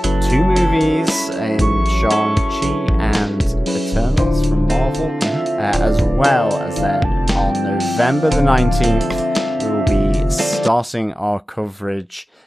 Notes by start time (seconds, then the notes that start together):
Already playing: F#3 C#4 E4 F#4 A4 C#5 E5
0.04 F#1 F#3 C#4 E4 A4 B4 A5, closed hi-hat
0.30 closed hi-hat
0.56 C#4 E4 A4, closed hi-hat
0.81 A1, closed hi-hat
1.07 E4 B5, snare, closed hi-hat
1.32 closed hi-hat
1.59 A1 F#3 C#4 E4 G#4 A4 C#6, kick, closed hi-hat
1.86 closed hi-hat
2.10 C#4 E4 A4, closed hi-hat
2.37 kick, closed hi-hat
2.62 A1 F#3 C#4 E4 G#4 B4, closed hi-hat
2.88 A1, kick
3.13 E1, snare, closed hi-hat
3.40 E1, kick, closed hi-hat
3.66 F#3 C#4 E4 G#4 B4, open hi-hat
3.92 C#1
4.17 D1 D3 F3 C4 D4 E4 F4 C5 D5 A5, kick, closed hi-hat
4.44 closed hi-hat
4.70 C4 F4 A4, closed hi-hat
4.95 D1, closed hi-hat
5.21 F4 E5, snare, closed hi-hat
5.46 closed hi-hat
5.73 D1 D3 D4 E4 F4 C5 D5, cross-stick, closed hi-hat
5.99 D3 D4 E4 F4 B4, kick, closed hi-hat
6.24 C4 F4 A4, closed hi-hat
6.51 closed hi-hat
6.76 F1 D3 D4 E4 F4 D5 F5, closed hi-hat
7.02 F1 A5, kick
7.28 G5, snare, closed hi-hat
7.55 closed hi-hat
7.80 open hi-hat
8.00 E5
8.08 F5
8.31 D1 D3 C4 D4 F4 C5, closed hi-hat
8.58 closed hi-hat
8.84 C4 F4 A4 E5, closed hi-hat
9.01 closed hi-hat
9.10 F1, cross-stick
9.18 closed hi-hat
9.35 F4, snare, closed hi-hat
9.60 closed hi-hat
9.87 F1 D3 D4 E4 F4 G4, kick, closed hi-hat
10.14 closed hi-hat
10.39 C4 F4 A4 D5, snare, closed hi-hat
10.53 snare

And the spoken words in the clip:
two movies in Shang-Chi and Eternals from Marvel, mm-hmm. uh, as well as then on November the 19th, we will be starting our coverage